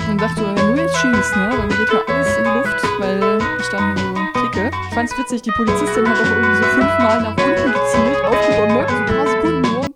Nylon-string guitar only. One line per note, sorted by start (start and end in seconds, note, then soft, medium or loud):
0.00 0.27 A3 medium
0.37 0.65 A3 medium
0.75 1.03 C#4 medium
1.13 1.41 B3 medium
1.70 1.98 C#4 medium
2.08 2.22 B3 medium
2.26 2.54 G#3 medium
2.64 2.92 G#3 medium
3.02 3.30 B3 medium
3.40 3.68 B3 medium
3.97 4.25 C#4 medium
4.35 4.49 B3 medium
4.54 4.82 G#3 medium
4.92 5.20 A3 medium
5.30 5.58 B3 medium
5.68 5.95 B3 medium
6.24 6.52 C#4 medium
6.62 6.76 B3 medium
6.81 7.09 G#3 medium
7.20 7.47 A3 medium
7.57 7.85 B3 medium
7.94 8.22 B3 medium
8.50 8.78 C#4 medium
8.89 9.03 B3 medium
9.08 9.35 A3 medium
9.44 9.73 A3 medium
9.83 9.87 C#4 medium